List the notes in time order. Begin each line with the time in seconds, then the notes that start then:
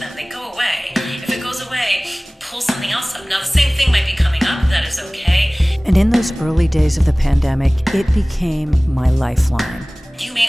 0.10 closed hi-hat
0.31 closed hi-hat
0.53 closed hi-hat
0.96 finger snap, snare, closed hi-hat
1.17 closed hi-hat
1.28 snare
1.40 closed hi-hat
1.60 closed hi-hat
1.82 closed hi-hat
2.25 closed hi-hat
2.69 finger snap, snare, closed hi-hat
2.90 closed hi-hat
2.98 closed hi-hat
3.05 closed hi-hat
3.55 kick, closed hi-hat
3.76 closed hi-hat
3.87 kick
3.98 closed hi-hat
4.20 kick
4.41 finger snap, snare, closed hi-hat
4.63 kick, closed hi-hat
4.85 closed hi-hat
5.06 closed hi-hat
5.28 kick, closed hi-hat
5.60 kick
5.71 closed hi-hat
5.93 kick
6.14 finger snap, snare, closed hi-hat
6.35 closed hi-hat
6.57 kick, closed hi-hat
6.78 kick, open hi-hat
7.00 kick, closed hi-hat
7.21 closed hi-hat
7.33 kick
7.43 closed hi-hat
7.65 kick
7.87 finger snap, snare, closed hi-hat
8.08 kick, closed hi-hat
8.30 closed hi-hat
8.51 closed hi-hat
8.73 kick, closed hi-hat
9.05 kick
9.16 closed hi-hat
9.38 kick
9.59 finger snap, snare, closed hi-hat
9.81 closed hi-hat
9.88 closed hi-hat
9.95 closed hi-hat
10.03 closed hi-hat
10.24 open hi-hat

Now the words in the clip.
them. They go away. If it goes away, pull something else up. Now, the same thing might be coming up. That is okay. And in those early days of the pandemic, it became my lifeline. You may